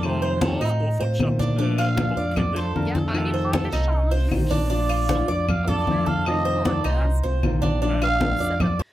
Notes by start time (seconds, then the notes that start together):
Already playing: F2 A4
0.02 C3 D#3 A3 C4 F4 C5, high conga, claves
0.22 C5, high conga
0.41 C3 D#3 A3 C4 F4 A4, high conga
0.61 A2 A3 C4 D#4 F4, high conga, claves
0.80 muted nylon-string guitar stroke, high conga
0.99 A2 A3 C4 F4 C5, high conga
1.19 A#2 C3 D#3 A3 C4 F4, high conga, claves
1.39 D4, high conga
1.58 F3 A3 D4 F4, high conga
1.78 F4 F5, high conga, claves
1.96 F3 A3 D4 F4, high conga
2.16 F2 A3 D4 F4 D5, high conga
2.35 D5, muted nylon-string guitar stroke, high conga, low conga, claves
2.55 A3 D4 F4 A4 C5, high conga
2.74 F2 F3 A3 D4 F4 A#4, high conga
2.95 A4, high conga
3.13 C3 D#3 A3 C4 F4, high conga, claves
3.34 C5, high conga
3.53 C3 D#3 A3 C4 F4 A4, high conga
3.72 C2 A3 C4 D#4 F4, high conga, claves
3.92 muted nylon-string guitar stroke, high conga
4.11 A3 C4 F4 C5, high conga
4.30 A#1 C3 D#3 A3 C4 F4, high conga, claves
4.51 D4, high conga
4.69 F3 A3 D4 F4 D5, high conga
4.89 F4, high conga, claves
5.08 F3 A3 D4 F4, high conga
5.28 F2 A3 D4 F4 D5, high conga
5.49 F5, high conga, low conga, claves
5.67 A3 D4 F4 A4 D5, high conga, low conga
5.86 F2 F3 A3 D4 F4, high conga
6.06 A4 F5, high conga
6.26 C3 D#3 A3 C4 F4 D#5, high conga, claves
6.45 C5, high conga
6.65 C3 D#3 A3 C4 F4 A4 D5, high conga
6.84 C2 A3 C4 D#4 F4 C5, high conga, claves
7.05 muted nylon-string guitar stroke, high conga
7.23 C2 A3 C4 F4 C5, high conga
7.43 A#1 C3 D#3 A3 C4 F4, high conga, claves
7.62 D4, high conga
7.82 F3 A3 D4 F4, high conga
8.02 F4 F5, high conga, claves
8.21 F3 A3 D4 F4, high conga
8.40 F2 A3 D4 F4 D5, high conga
8.59 D5, muted nylon-string guitar stroke, high conga, low conga, claves
8.79 F4